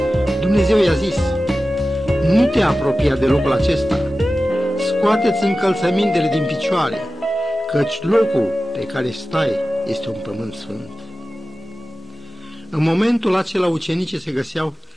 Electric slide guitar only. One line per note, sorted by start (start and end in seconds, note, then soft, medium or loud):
0.00 0.26 C5 medium
0.27 0.55 C#5 medium
0.58 0.87 C#5 medium
0.87 1.11 C5 medium
1.11 1.18 C#5 medium
1.18 1.49 C5 medium
1.49 2.07 C#5 loud
2.09 2.40 C#5 loud
2.40 3.06 D#5 loud
3.06 3.30 C#5 loud
3.30 3.38 C#5 medium
3.39 3.46 D#5 medium
3.45 4.19 C#5 loud
4.19 4.79 C5 loud
4.79 5.08 C#5 loud
5.11 5.41 F5 loud
5.42 5.86 F#5 loud
5.86 6.02 F5 loud
6.02 6.33 F5 loud
6.32 6.63 D#5 loud
6.64 6.72 C#5 loud
6.93 7.01 D#5 loud
7.22 7.82 E5 loud
7.83 7.91 D#5 medium
8.14 9.00 C#5 medium
9.35 12.53 C#5 medium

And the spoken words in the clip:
Dumnezeu i-a zis, nu te apropia de locul acesta, scoateți încălțămintele din picioare, căci locul pe care stai este un pământ sfânt. În momentul acela ucenicii se găseau